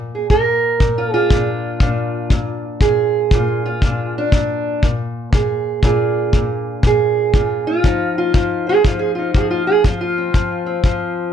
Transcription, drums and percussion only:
0.30 kick
0.80 kick
1.30 kick
1.80 kick
2.30 kick
2.81 kick
3.31 kick
3.82 kick
4.32 kick
4.83 kick
5.33 kick
5.83 kick
6.33 kick
6.83 kick
7.34 kick
7.84 kick
8.34 kick
8.84 kick
9.34 kick
9.84 kick
10.34 kick
10.84 kick

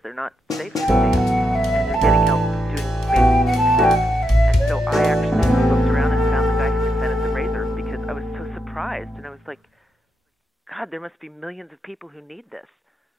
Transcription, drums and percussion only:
0.50 snare
0.75 snare
0.88 ride
1.13 kick, ride
1.26 hi-hat pedal
1.64 ride
2.01 ride
2.27 ride
2.77 hi-hat pedal, ride
3.02 ride
3.16 ride
3.53 hi-hat pedal, ride
3.78 ride
3.91 ride
4.29 ride
4.53 kick, ride
4.67 hi-hat pedal
4.92 snare, ride
5.04 ride
5.43 kick, crash
5.68 cymbal swell

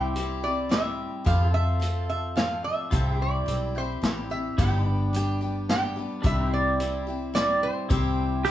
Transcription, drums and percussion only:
0.16 closed hi-hat
0.71 snare, closed hi-hat
1.26 kick, closed hi-hat
1.82 closed hi-hat
2.37 snare, closed hi-hat
2.92 kick, closed hi-hat
3.48 closed hi-hat
4.03 snare, closed hi-hat
4.58 kick, closed hi-hat
5.14 closed hi-hat
5.69 snare, closed hi-hat
6.24 kick, closed hi-hat
6.80 closed hi-hat
7.35 snare, closed hi-hat
7.90 kick, closed hi-hat
8.45 closed hi-hat

